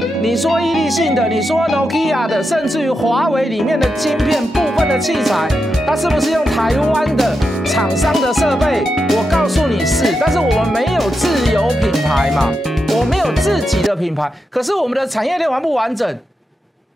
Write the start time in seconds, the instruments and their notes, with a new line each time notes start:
0.02 lead electric guitar C#5
0.14 tine electric piano F#2 G#3 B3 C#4 E4
0.49 lead electric guitar A#5
0.74 tine electric piano F#2 G#3 B3 C#4 F#4, lead electric guitar G#5
0.97 lead electric guitar F#5
1.08 tine electric piano F#2 G#3 B3 C#4 E4
1.68 tine electric piano F#2 G#3 B3 C#4 D#4, lead electric guitar G#5
1.93 lead electric guitar A5
2.04 tine electric piano E3 A3 B3 D4 F#4
2.29 lead electric guitar D5
2.64 tine electric piano E3 A3 B3 D4 F#4
2.99 tine electric piano E3 A3 B3 D4 E4
3.59 tine electric piano E3 A3 B3 D4 E4
3.82 slap bass G#2, lead electric guitar D#5, kick, closed hi-hat
3.95 tine electric piano A#3 C#4 D#4 F#4, closed hi-hat
4.07 closed hi-hat
4.20 slap bass G#2, kick, closed hi-hat
4.31 lead electric guitar A#5, snare, closed hi-hat
4.43 muted slap bass stroke, closed hi-hat
4.55 slap bass G#2, tine electric piano A#3 C#4 D#4 F#4, lead electric guitar G#5, kick, closed hi-hat
4.67 closed hi-hat
4.78 slap bass F#2, lead electric guitar F#5, kick, closed hi-hat
4.90 tine electric piano A#3 C#4 D#4 F#4, closed hi-hat
5.02 lead electric guitar D#5, muted slap bass stroke, closed hi-hat
5.14 slap bass G#2, closed hi-hat
5.25 snare, closed hi-hat
5.38 closed hi-hat
5.50 slap bass G#2, tine electric piano A#3 C#4 D#4 F#4, lead electric guitar C#5, kick, closed hi-hat
5.63 closed hi-hat
5.74 slap bass D#2, lead electric guitar D#5, kick, closed hi-hat
5.86 tine electric piano A#3 C#4 F4 G#4
5.98 closed hi-hat
6.10 slap bass D#2, kick, closed hi-hat
6.22 snare, closed hi-hat
6.33 muted slap bass stroke, closed hi-hat
6.45 slap bass D#2, tine electric piano A#3 C#4 F4 G#4, kick, closed hi-hat
6.59 closed hi-hat
6.70 slap bass C#2, kick, closed hi-hat
6.81 tine electric piano A#3 C#4 F4 G#4, closed hi-hat
6.93 muted slap bass stroke, closed hi-hat
7.06 slap bass C#2, closed hi-hat
7.19 snare, closed hi-hat
7.32 snare
7.40 slap bass F#2, tine electric piano B3 C#4 E4 G#4, kick, open hi-hat
7.55 closed hi-hat
7.65 slap bass F#2, lead electric guitar E5, closed hi-hat
7.77 tine electric piano B3 C#4 E4 G#4, closed hi-hat
7.90 closed hi-hat
8.02 slap bass F#2, kick, snare, closed hi-hat
8.14 lead electric guitar B5, snare, closed hi-hat
8.25 muted slap bass stroke, closed hi-hat
8.36 slap bass F#2, tine electric piano B3 C#4 E4 G#4, lead electric guitar G#5, kick, closed hi-hat
8.51 closed hi-hat
8.61 slap bass E2, kick, closed hi-hat
8.73 tine electric piano B3 C#4 E4 G#4, closed hi-hat
8.85 lead electric guitar F#5, muted slap bass stroke, closed hi-hat
8.97 slap bass F#2, closed hi-hat
9.09 lead electric guitar D#5, snare, closed hi-hat
9.21 closed hi-hat
9.31 slap bass F#3, tine electric piano B3 C#4 E4 G#4, lead electric guitar C#5, kick, closed hi-hat
9.45 closed hi-hat
9.56 slap bass E2, lead electric guitar D5, kick, closed hi-hat
9.67 tine electric piano B3 D4 F#4 A4
9.80 lead electric guitar E5, closed hi-hat
9.92 slap bass E2, kick, snare, closed hi-hat
10.03 lead electric guitar F#5, snare, closed hi-hat
10.14 muted slap bass stroke, closed hi-hat
10.27 slap bass E2, tine electric piano B3 D4 F#4 B4, kick, closed hi-hat
10.40 closed hi-hat
10.50 slap bass A#1, lead electric guitar G#5, kick, closed hi-hat
10.61 tine electric piano B3 D4 F4 G#4, closed hi-hat
10.75 closed hi-hat
10.86 slap bass A#1, closed hi-hat
10.99 slap bass B1, snare
11.12 snare
11.21 slap bass D2, tine electric piano B3 D4 F4 G#4, snare
11.35 snare
11.46 slap bass D#2, lead electric guitar D#5, kick, closed hi-hat
11.58 closed hi-hat
11.70 lead electric guitar C#5, closed hi-hat
11.82 slap bass D#2, kick, closed hi-hat
11.93 lead electric guitar D#5, snare, closed hi-hat
12.05 slap bass D#2, closed hi-hat
12.17 lead electric guitar F5, kick, open hi-hat
12.30 tine electric piano C#4 F4 F#4 G#4, snare, closed hi-hat
12.41 slap bass D#2, lead electric guitar C#5, kick, closed hi-hat
12.53 closed hi-hat
12.64 slap bass D#3, tine electric piano C#4 F4 F#4 G#4, closed hi-hat
12.77 kick, closed hi-hat
12.88 tine electric piano C#4 F4 F#4 A#4, snare, closed hi-hat
13.01 slap bass A#1, closed hi-hat
13.12 kick, open hi-hat
13.24 slap bass D#3, tine electric piano C#4 F4 F#4 G#4, closed hi-hat
13.36 slap bass D#2, tine electric piano C#4 F4 F#4 A#4, lead electric guitar D#5, kick, closed hi-hat
13.49 closed hi-hat
13.60 tine electric piano C#4 F4 F#4 A#4, lead electric guitar C#5, closed hi-hat
13.72 slap bass D#2, kick, snare, closed hi-hat
13.83 closed hi-hat